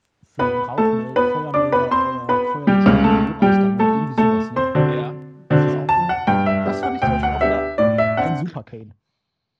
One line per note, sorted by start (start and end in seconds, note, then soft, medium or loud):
0.39 0.60 B3 medium
0.39 0.60 B4 medium
0.39 0.60 B5 medium
0.78 0.99 A3 medium
0.78 0.99 A4 medium
0.78 0.99 A5 medium
1.16 1.37 B3 medium
1.16 1.37 B4 medium
1.16 1.37 B5 medium
1.54 1.65 D4 medium
1.54 1.64 D5 medium
1.54 1.64 D6 medium
1.72 1.83 B3 medium
1.72 1.83 B4 medium
1.72 1.83 B5 medium
1.91 2.12 C4 medium
1.91 2.12 C5 medium
1.91 2.12 C6 medium
2.29 2.50 B3 medium
2.29 2.50 B4 medium
2.29 2.50 B5 medium
2.67 2.88 G3 medium
2.67 2.88 G4 medium
2.67 2.88 G5 medium
2.86 3.16 C#2 medium
2.86 3.16 C#3 medium
3.04 3.25 A3 medium
3.04 3.25 A4 medium
3.04 3.25 A5 medium
3.42 3.63 G3 medium
3.42 3.63 G4 medium
3.42 3.63 G5 medium
3.79 4.01 A3 medium
3.79 4.00 A4 medium
3.79 4.01 A5 medium
4.17 4.38 A3 medium
4.17 4.39 A4 medium
4.17 4.39 A5 medium
4.56 4.67 C4 medium
4.56 4.67 C5 medium
4.56 4.67 C6 medium
4.75 4.96 D3 medium
4.75 4.96 C4 medium
4.75 4.96 D4 medium
4.75 4.96 F#4 medium
5.50 5.72 D3 medium
5.50 5.71 C4 medium
5.50 5.72 D4 medium
5.50 5.72 F#4 medium
5.89 6.08 A5 loud
6.09 6.28 F#5 medium
6.27 6.60 G2 medium
6.27 6.46 G5 medium
6.46 6.77 E5 medium
6.65 6.86 B3 soft
6.65 6.86 D4 soft
6.65 6.87 G4 soft
6.83 7.03 F#5 medium
7.02 7.35 D2 medium
7.02 7.22 G5 medium
7.23 7.42 F#5 medium
7.41 7.62 B3 soft
7.41 7.63 D4 soft
7.41 7.63 G4 soft
7.41 7.71 E5 medium
7.78 8.11 A2 medium
7.78 7.98 D5 medium
7.98 8.17 E5 medium
8.17 8.38 C4 soft
8.17 8.39 D4 soft
8.17 8.45 F#5 medium